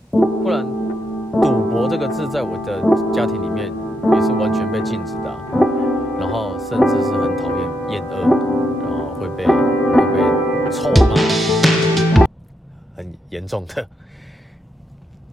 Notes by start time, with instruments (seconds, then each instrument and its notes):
0.13 upright piano A3
0.18 upright piano E4
0.22 upright piano G4
1.33 upright piano A3
1.38 upright piano E4
1.42 upright piano G4
2.83 upright piano A3
2.87 upright piano E4
2.92 upright piano G4
4.03 upright piano A3
4.08 upright piano E4
4.12 upright piano G4
5.53 upright piano B3 C4
5.58 upright piano D4 G4
6.73 upright piano B3 C4
6.79 upright piano D4 G4
8.22 upright piano B3 C4
8.28 upright piano D4 G4
9.45 upright piano B3 C4 D4
9.49 upright piano G4
9.93 upright piano B3 C4 D4
9.98 upright piano G4
10.10 upright piano B3 C4
10.16 upright piano D4 A4
10.92 ambient pad A2 E3 G4, upright piano A3, nylon-string guitar A4, kick, closed hi-hat
10.96 upright piano E4
11.01 upright piano G4
11.15 nylon-string guitar A4, snare
11.30 nylon-string guitar E5, open hi-hat
11.49 nylon-string guitar A4
11.63 nylon-string guitar G4, snare, closed hi-hat
11.82 nylon-string guitar A4, closed hi-hat
11.97 nylon-string guitar G4, closed hi-hat
12.12 upright piano A3, kick
12.16 upright piano E4, nylon-string guitar A5
12.21 upright piano G4